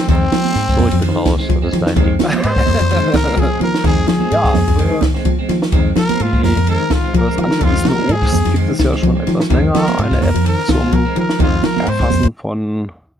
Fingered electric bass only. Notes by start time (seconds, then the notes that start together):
Already playing: F3
0.09 F2
0.31 F3
0.55 G#2
0.79 F2
0.93 F2
1.50 F3
1.73 F3
1.97 F2
2.20 F3
2.44 G#2
2.68 F2
2.81 F2
3.38 F3
3.61 F3
3.85 F2
4.08 F3
4.32 G#2
4.55 F2
4.68 F2
5.26 F3
5.49 F3
5.73 F2
5.96 F3
6.20 G#2
6.44 F2
6.57 F2
7.15 F3
7.38 F3
7.62 F2
7.85 F3
8.09 G#2
8.33 F2
8.46 F2
9.04 F3
9.28 F3
9.51 F2
9.75 F3
9.99 G#2
10.22 F2
10.35 F2
10.93 F3
11.17 F3
11.40 F2
11.64 F3
11.88 G#2
12.11 F2
12.24 F2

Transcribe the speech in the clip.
So, ich bin raus. Das ist dein Ding. ja, für die für das angebissene Obst gibt es ja schon etwas länger eine App zum Erfassen von